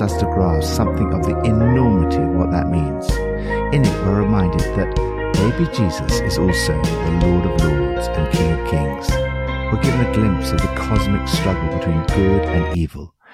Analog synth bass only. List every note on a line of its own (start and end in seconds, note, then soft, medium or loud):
0.08 1.17 D#2 medium
1.21 1.92 D#2 medium
1.96 2.67 D#2 medium
3.09 4.17 G#1 medium
4.21 4.93 G#1 medium
4.96 5.67 G#1 medium
6.09 7.17 A#1 loud
7.21 7.93 A#1 medium
7.96 8.67 A#1 medium
9.09 10.17 C2 medium
10.20 10.92 C2 medium
10.96 11.67 C2 medium
12.08 12.74 D#2 loud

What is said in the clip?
us to grasp something of the enormity of what that means. In it, we're reminded that baby Jesus is also the Lord of Lords and King of Kings we're given a glimpse of the cosmic struggle between good and evil